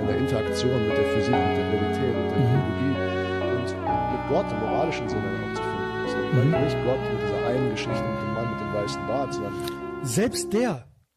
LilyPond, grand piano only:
\new Staff \with { instrumentName = "Grand piano" } { \time 6/8 \key fis \minor \tempo 4. = 44 << { r8 b'8 cis''8 fis''4 d''8 | r8 cis''8 d''8 gis''4 fis''8 | r8 a'8 b'8 e''4 d''8 | cis''2~ cis''8 r8 | } \\ { eis,8 gis8 <cis' gis'>8 fis,8 a8 <cis' fis'>8 | fis,8 ais8 <e' fis'>8 b,,8 fis8 <d' fis'>8 | a,,8 a8 <cis' fis'>8 b,,8 gis8 <d' gis'>8 | cis,8 gis8 cis'8 eis'8 fis'8 eis'8 | } >> }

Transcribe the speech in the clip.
in der Interaktion mit der Physik, mit der Realität, mit der Biologie und mit Gott im moralischen Sinne dann auch zu finden ist. Und damit meine ich nicht Gott mit dieser einen Geschichte mit dem Mann mit dem weißen Bart, sondern Selbst der,